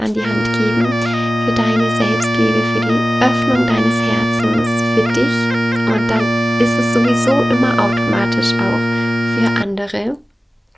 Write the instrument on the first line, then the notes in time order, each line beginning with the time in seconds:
bagpipes
0.17 A#2 A#3 C5
0.25 A#4
0.81 D#5 F5
0.92 D5
1.06 F5
1.14 D#5
1.77 D#5 F5
2.02 D5
2.20 D5 F5
2.83 F5
2.90 D#5
3.56 F5
3.71 D#5
3.78 D5
4.40 F5
4.44 D#5
4.54 F5
4.58 D#5
4.67 D5
5.06 A#4 F5
5.51 A#4 C5
5.72 A#4 C5
5.90 G#4 C5
5.98 A#4
6.16 D5 F5
7.05 D#5 F5
7.28 D#5 F5
7.53 D5
7.93 F5
7.97 D5
8.13 C5
8.20 A#4